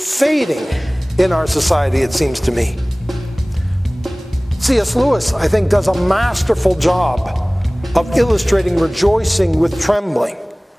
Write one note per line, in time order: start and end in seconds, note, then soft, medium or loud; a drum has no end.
0.25 snare medium
0.41 snare medium
0.57 snare medium
0.72 1.03 B1 loud
0.72 kick loud
0.72 closed hi-hat medium
1.01 closed hi-hat medium
1.10 1.41 A#1 medium
1.10 closed hi-hat medium
1.19 snare loud
1.19 closed hi-hat medium
1.48 1.63 G#1 medium
1.48 kick medium
1.48 closed hi-hat medium
1.66 1.97 F#1 medium
1.66 kick medium
1.66 closed hi-hat medium
1.95 2.11 B2 loud
1.95 kick medium
1.95 closed hi-hat medium
2.13 2.26 B1 medium
2.13 snare loud
2.13 closed hi-hat medium
2.43 2.51 A1 medium
2.43 kick medium
2.43 open hi-hat soft
2.53 2.60 A#1 medium
2.53 snare soft
2.61 2.93 B1 loud
2.61 kick loud
2.61 closed hi-hat medium
2.76 snare soft
2.91 closed hi-hat medium
3.01 3.32 A#1 medium
3.09 snare loud
3.09 closed hi-hat medium
3.38 3.53 G#1 medium
3.38 kick medium
3.38 closed hi-hat medium
3.56 3.80 F#1 medium
3.56 kick medium
3.56 closed hi-hat medium
3.85 4.00 B2 loud
3.85 kick medium
3.85 closed hi-hat medium
4.04 snare loud
4.04 closed hi-hat medium
4.18 muted fingered electric bass stroke soft
4.18 closed hi-hat soft
4.33 4.48 B1 medium
4.33 kick medium
4.33 closed hi-hat medium
4.51 4.83 B1 loud
4.51 kick loud
4.51 closed hi-hat medium
4.80 closed hi-hat medium
4.89 5.21 A#1 medium
4.89 closed hi-hat medium
4.99 snare loud
4.99 closed hi-hat medium
5.28 5.43 G#1 medium
5.28 kick medium
5.28 closed hi-hat medium
5.46 5.77 F#1 medium
5.46 kick medium
5.46 closed hi-hat medium
5.75 5.90 B2 loud
5.75 kick medium
5.75 closed hi-hat medium
5.93 6.06 B1 medium
5.93 snare medium
5.93 closed hi-hat medium
6.08 closed hi-hat medium
6.23 6.30 A1 medium
6.23 kick medium
6.23 closed hi-hat medium
6.32 6.39 A#1 medium
6.32 snare soft
6.41 6.72 B1 loud
6.41 kick loud
6.41 closed hi-hat medium
6.56 snare soft
6.70 closed hi-hat medium
6.79 7.10 A#1 medium
6.89 snare loud
6.89 closed hi-hat medium
7.17 7.32 G#1 medium
7.17 kick medium
7.17 closed hi-hat medium
7.36 7.59 F#1 medium
7.36 kick medium
7.36 closed hi-hat medium
7.64 7.79 B2 loud
7.64 kick medium
7.64 closed hi-hat medium
7.83 7.95 B1 medium
7.83 snare medium
7.98 high tom medium
8.12 8.19 B1 loud
8.12 mid tom medium
8.21 8.29 A#1 medium
8.21 floor tom medium
8.30 8.61 B1 loud
8.30 kick medium
8.30 crash medium
8.45 snare soft
8.59 closed hi-hat medium
8.68 8.76 A#1 medium
8.68 closed hi-hat medium
8.77 snare loud
8.77 closed hi-hat medium
8.92 muted fingered electric bass stroke soft
9.06 9.21 G#1 medium
9.06 kick medium
9.06 closed hi-hat medium
9.24 9.49 F#1 medium
9.24 kick medium
9.24 closed hi-hat medium
9.53 9.69 B2 loud
9.53 kick medium
9.53 closed hi-hat medium
9.71 9.84 B1 medium
9.71 snare medium
9.71 closed hi-hat medium
9.86 closed hi-hat medium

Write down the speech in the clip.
fading in our society, it seems to me. C.S. Lewis, I think, does a masterful job of illustrating rejoicing with trembling